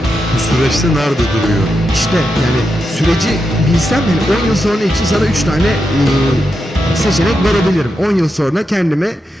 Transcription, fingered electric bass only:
X:1
M:4/4
L:1/8
Q:1/4=130
K:Amix
V:1 name="Fingered electric bass" clef=bass
A,,,2 D,, A,,, z G,, A,,, A,,, | A,,,2 D,, A,,, z G,, A,,, A,,, | G,,,2 B,,, G,,, z E,, G,,, G,,, | G,,,2 B,,, G,,, z E,, C,,2 |
A,,, z6 z |]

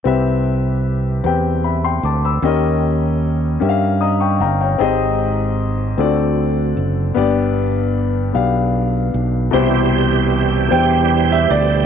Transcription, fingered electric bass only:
X:1
M:6/8
L:1/8
Q:3/8=51
K:C
V:1 name="Fingered electric bass" clef=bass
C,,3 E,,2 D,, | _E,,3 G,,2 G,,, | _A,,,3 D,,2 ^F,,, | G,,,3 B,,,2 B,,, |
C,,3 E,,2 D,, |]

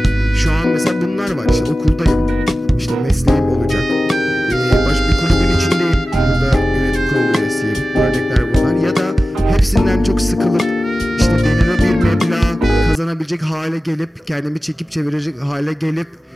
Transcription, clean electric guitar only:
X:1
M:4/4
L:1/16
Q:"Swing 16ths" 1/4=74
K:Fdor
V:1 name="Clean electric guitar"
z6 z [_C_GB] z3 [CGB] z2 [CGB] z | z6 z [A,EG] z3 [A,EG] z2 [A,EG] z | z6 z [A,EG] z6 [A,EG] z | z6 z [B,F=A] z3 [B,FA] z2 [_C_GB] z |]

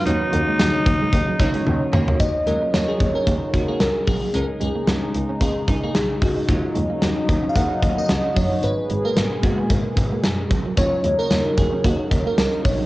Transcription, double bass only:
X:1
M:4/4
L:1/8
Q:"Swing 16ths" 1/4=112
K:Ebm
V:1 name="Double bass" clef=bass
E,, E,, E,, E,, E,, D,, E,, E,, | E,, E,, E,, E,, E,, E,, D,, C,, | D,, D,, D,, D,, D,, D,, C,, D,, | E,, E,, E,, E,, E,, E,, D,, G,,, |
A,,, A,,, A,,, A,,, A,,, A,,, G,,, D,, | E,, E,, E,, E,, E,, E,, D,, C,, |]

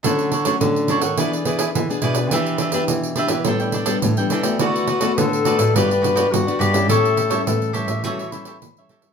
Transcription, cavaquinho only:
X:1
M:4/4
L:1/16
Q:1/4=105
K:D
V:1 name="Cavaquinho"
[DAcf]2 [DAcf] [DAcf] z2 [DAcf] [Acf] [E^GBd] [GBd] [EGBd] [EGBd] z [GBd] [EGBd] [GBd] | [DGBe]2 [DGBe] [DGBe] z2 [DGBe] [GBe] [DAdg] [Adg] [DAdg] [DAdg] z [Adg] [DAdg] [Adg] | [FABd]2 [FABd] [FABd] z2 [FABd] [ABd] [FGBd] [GBd] [FGBd] [FGBd] z [GBd] [FGBd] [GBd] | [GAce]2 [GAce] [GAce] z2 [GAce] [Ace] [GAce] [Ace] [GAce] [GAce] z [Ace] [GAce] [ce] |]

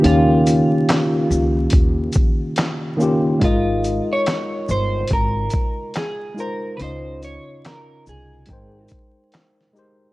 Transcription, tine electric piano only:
X:1
M:4/4
L:1/8
Q:"Swing 16ths" 1/4=71
K:Ab
V:1 name="Tine electric piano"
[E,B,DFG]4 z3 [E,B,DFG] | [A,EFBe]4 z3 [A,EFBc] | [D,DEFe]4 [A,EBcg]3 [A,EGBc] |]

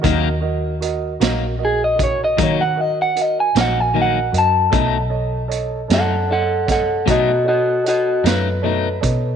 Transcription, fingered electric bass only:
X:1
M:12/8
L:1/8
Q:3/8=51
K:Ebm
V:1 name="Fingered electric bass" clef=bass
E,,3 B,,,3 E,3 B,,,2 G,, | =B,,,3 ^F,,3 =B,,3 F,,2 B,, |]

